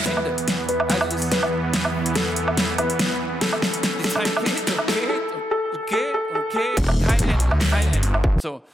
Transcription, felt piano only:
X:1
M:4/4
L:1/8
Q:"Swing 16ths" 1/4=143
K:Em
V:1 name="Felt piano"
B3 B3 B2- | B2 A3 B3 | A3 A A3 A | A2 A2 A A A A |
z8 |]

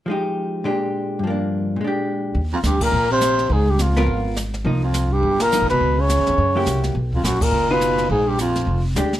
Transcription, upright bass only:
X:1
M:4/4
L:1/8
Q:"Swing" 1/4=209
K:Eb
V:1 name="Upright bass" clef=bass
z8 | z8 | E,,2 D,,2 B,,,4 | _D,,4 A,,,4 |
C,,4 G,,,2- (3G,,, B,,, C,, | _D,,2- (3D,, E,, _F,, _G,,2 C,,2 | =B,,,2 ^A,,,2 ^F,,,4 | B,,,4 F,,,2 D,,2 |]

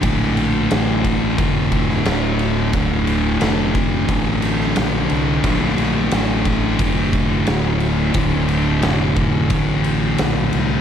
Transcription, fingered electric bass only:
X:1
M:4/4
L:1/8
Q:1/4=89
K:Dm
V:1 name="Fingered electric bass" clef=bass
B,,,2 A,,,2 F,,,2 D,,,2 | D,,,2 F,,,2 A,,,2 B,,, C,, | B,,,2 A,,,2 F,,,2 D,,,2 | D,,,2 F,,,2 A,,,2 B,,, C,, |]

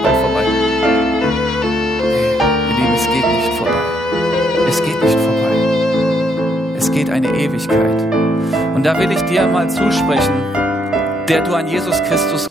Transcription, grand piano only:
X:1
M:6/8
L:1/16
Q:3/8=48
K:Am
V:1 name="Grand piano"
[cea]4 [Adf]8 | [_Bdg]2 f2 e2 [^G=Bd]3 c B2 | [CEA]8- [CEA]2 B2 | [EAc]2 d2 e2 f d e2 f a |
[Bdg]2 f2 e2 f3 e d2 |]
V:2 name="Grand piano"
C,,2 [A,CE]2 [A,CE]2 D,,2 [A,F]2 [A,F]2 | D,,2 [F,_B,F]2 [F,B,F]2 E,,2 [E,^G,F]2 [E,G,F]2 | A,,2 [E,A,C]2 [E,A,C]2 [E,A,C]2 [E,A,C]2 [E,A,C]2 | A,,2 [E,A,C]2 [E,A,C]2 [E,A,C]2 [E,A,C]2 [E,A,C]2 |
G,,2 [G,B,D]2 [G,B,D]2 [G,B,D]2 [G,B,D]2 [G,B,D]2 |]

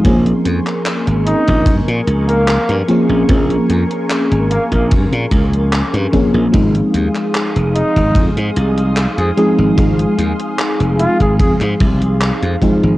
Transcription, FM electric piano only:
X:1
M:4/4
L:1/8
Q:1/4=74
K:Bbm
V:1 name="FM electric piano"
[F,B,CDA]6- [F,B,CDA] [F,B,CDA] | [F,B,CDA]6- [F,B,CDA] [F,B,CDA] | [F,A,CEA]6- [F,A,CEA] [F,A,CEA] | [F,A,CEA]6- [F,A,CEA] [F,A,CEA] |]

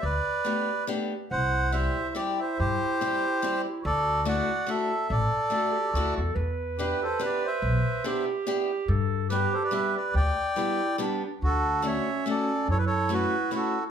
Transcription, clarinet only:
X:1
M:3/4
L:1/8
Q:"Swing" 1/4=143
K:G
V:1 name="Clarinet"
z6 | E6- | E6 | F6- |
F z A G F A | B6- | B2 G4 | A2 G4- |
G z E2 D D | [K:D] D2 C4 | E6 |]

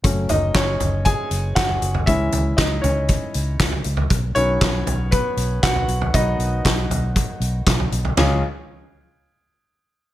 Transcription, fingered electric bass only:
X:1
M:4/4
L:1/16
Q:1/4=118
K:C#m
V:1 name="Fingered electric bass" clef=bass
F,,,2 F,,,2 F,,,2 F,,,3 z F,,,2 F,,,2 F,,,2 | C,,2 C,,2 C,,2 C,,3 z C,,2 C,,2 C,,2 | B,,,2 B,,,2 B,,,2 B,,,3 z B,,,2 B,,,2 B,,,2 | B,,,2 B,,,2 B,,,2 B,,,3 z B,,,2 B,,,2 B,,,2 |
C,,2 z12 z2 |]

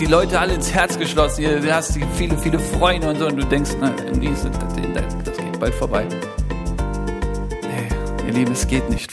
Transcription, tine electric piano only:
X:1
M:4/4
L:1/16
Q:"Swing 16ths" 1/4=107
K:F
V:1 name="Tine electric piano"
[F,CEA]3 [F,CEA] z2 [F,CEA]2 z2 [F,CEA]2 z2 [F,CEA]2 | [G,DFB]3 [G,DFB] z2 [G,DFB]2 [G,DFB]3 [G,DFB]3 [G,DFB]2 | [F,CEA]3 [F,CEA] z2 [F,CEA]2 z2 [F,CEA]2 z2 [F,CEA]2 | [G,DFB]3 [G,DFB] z2 [G,DFB]2 [G,DFB]3 [G,DFB]3 [G,DFB]2 |]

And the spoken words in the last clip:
die Leute alle ins Herz geschlossen, du hast viele, viele Freunde und so, und du denkst, nein, das geht bald vorbei. Nee, ihr Lieben, es geht nicht